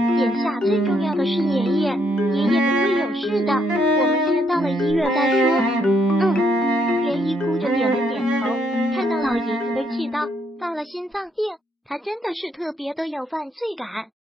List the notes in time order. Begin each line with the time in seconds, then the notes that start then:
Already playing: A#3
0.08 F4
0.35 C#4
0.61 G#3 G4
0.87 G3 C#4
1.13 G3 F4
1.40 C#4
1.66 F4
1.91 G3 C#4
2.18 G#4
2.44 A#3 C#4
2.71 F4
2.96 C#4
3.23 G#3 G#4
3.49 D#4
3.69 F4
3.75 D#4 F4
4.01 C#4
4.27 F4
4.53 F3 C#4
4.80 G#4
5.05 C4
5.32 G4
5.58 A#3 C4
5.83 G3 G4
6.10 D#4
6.36 A#3 F4
6.62 C#4
6.88 F4
7.13 F3 C#4
7.41 G#4
7.64 C4 C#4
7.92 A#3 G#4
8.17 A#3 C#4
8.44 C4 A#4
8.73 A#3
9.00 A#3 G#4
9.30 C#4
9.60 G#4
9.90 A#3
10.21 G#4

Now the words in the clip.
眼下最重要的是爷爷，爷爷不会有事的。我们先到了医院再说。嗯，连依哭着点了点头。看到老爷子被气到到了心脏病，他真的是特别的有犯罪感。